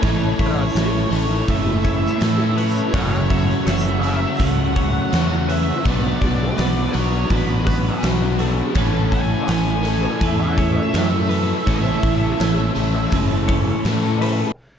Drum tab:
HH |o-o-o-o-o-o-o-o-|o-o-o-o-o-o-o-o-|o-o-o-o-o-o-o-o-|o-o-o-o-o-o-o-o-|
SD |----o-------o---|---oo-------o---|----o-------o---|----o-------o---|
BD |o-o-----o-o-----|o-o-----o-o-----|o-o-----o-o-----|o-o-----o-o-----|

HH |o-o-o-o-o-o-o-o-|
SD |----o-------o---|
BD |o-o-----o-o-----|